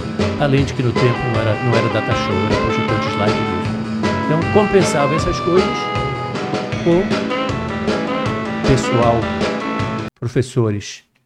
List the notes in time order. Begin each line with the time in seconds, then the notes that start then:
Already playing: E2
0.01 A2 E3
0.18 F#2 A2 E3 G3 C#4 E4, snare, closed hi-hat
0.38 A2 E3 C#4 E4, closed hi-hat
0.57 E2 B2, kick, closed hi-hat
0.77 E2 B2, muted upright bass stroke, closed hi-hat
0.95 E2 B2 C#3 D3 G#3 B3 E4 C5, snare, closed hi-hat
1.14 E2 B2 B3 E4 G4, muted upright bass stroke, closed hi-hat
1.34 E2 G#2 B2 D4, kick, closed hi-hat
1.52 E2 B2 G4, closed hi-hat
1.72 E2 B2 C#3 C5, snare, closed hi-hat
1.91 E2 B2 G4, muted upright bass stroke, closed hi-hat
2.11 D2 D3 A3 C4, kick, closed hi-hat
2.31 D3 A3 A4, muted upright bass stroke, closed hi-hat
2.49 C#2 D3 A3 B3 C4 F#4 C5, snare, closed hi-hat
2.69 D3 A3 C4 F#4 A4, closed hi-hat
2.88 C2 A2 D3 A3 C4, kick, closed hi-hat
3.08 D3 A3 A4, muted upright bass stroke, closed hi-hat
3.26 B1 D3 A3 C4 F#4 A4, snare, closed hi-hat
3.45 D3 A3 C4 F#4, closed hi-hat
3.65 A1 A2 E3, kick, closed hi-hat
3.84 A2 E3, muted upright bass stroke, closed hi-hat
4.03 F#1 A2 E3 F#3 G3 C#4 E4, snare, closed hi-hat
4.22 A2 E3 C#4 E4, closed hi-hat
4.41 G1 G2 A2 E3 G4, kick, closed hi-hat
4.61 A2 E3, closed hi-hat
4.80 A1 F#2 A2 E3 A4, snare, closed hi-hat
4.99 A2 E3 C5, closed hi-hat
5.18 E2 B2 D5, kick, closed hi-hat
5.38 E2 B2, closed hi-hat
5.57 D2 E2 C#3 D3 G#3 B3 E4 G#4, snare, closed hi-hat
5.76 E2 B2 B3 E4, muted upright bass stroke, closed hi-hat
5.95 C#2 E2 B2, kick, closed hi-hat
6.15 E2 B2, closed hi-hat
6.33 B1 E2 B2 D3 G#3 B3 E4, snare
6.53 E2 B2 B3 E4, muted upright bass stroke, snare
6.72 A1 A2 E3, kick, crash
6.91 A2 E3, ride
7.10 A2 E3 F#3 G3 C#4 E4, snare, ride
7.30 A2 E3 C4 C#4 E4, muted upright bass stroke, ride
7.49 E1 E2 A2 E3 A3, kick, ride
7.68 A2 E3 G3, ride
7.87 A2 E3 G3 C#4 E4, snare, ride
8.06 A2 E3 C4 C#4 E4, muted upright bass stroke, ride
8.26 A1 A2 E3 A3, kick, ride
8.45 A2 E3 G3, ride
8.64 A2 E3 F#3 G3 C#4 E4, snare, ride
8.83 A2 E3 C4 C#4 E4, muted upright bass stroke, ride
9.02 E1 A2 E3 A3, kick, ride
9.22 A2 E3 G3, ride
9.40 A2 E3 G3 C#4 E4, snare, ride
9.60 A2 E3 A3 C#4 E4, muted upright bass stroke, ride
9.79 A1 A2 E3, kick, ride
9.98 A2 E3, ride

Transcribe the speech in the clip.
Uhum. Além de que no tempo não era, não era data show, era projetor de slide mesmo. Então, compensava essas coisas com a prática. Pessoal, professores,